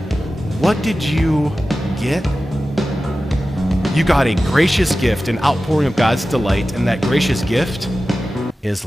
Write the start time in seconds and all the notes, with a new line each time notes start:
0.11 E1, kick, closed hi-hat
0.37 E1, closed hi-hat
0.51 closed hi-hat
0.64 E1, snare, closed hi-hat
0.90 E1, closed hi-hat
1.04 snare
1.18 E1, kick, closed hi-hat
1.44 G#1, closed hi-hat
1.58 kick
1.71 C2, snare, closed hi-hat
1.98 closed hi-hat
2.11 closed hi-hat
2.25 C#2, kick, closed hi-hat
2.51 C#2, closed hi-hat
2.78 C#2, snare, closed hi-hat
3.04 C#2, closed hi-hat
3.31 C#2, kick, closed hi-hat
3.56 F#2, closed hi-hat
3.71 kick, closed hi-hat
3.83 F2, snare, closed hi-hat
4.11 kick, closed hi-hat
4.37 F#1, kick, crash
4.63 F#1, closed hi-hat
4.77 kick
4.88 F#1, snare, closed hi-hat
5.04 kick
5.17 closed hi-hat
5.42 F#1, closed hi-hat
5.69 F#1, closed hi-hat
5.97 F#1, snare, closed hi-hat
6.22 A#1, closed hi-hat
6.50 B1, kick, closed hi-hat
6.76 B1, closed hi-hat
7.02 B1, snare, closed hi-hat
7.29 kick, closed hi-hat
7.43 kick
7.55 B1, closed hi-hat
7.83 B1, closed hi-hat
8.08 B1, snare, closed hi-hat
8.35 B2, closed hi-hat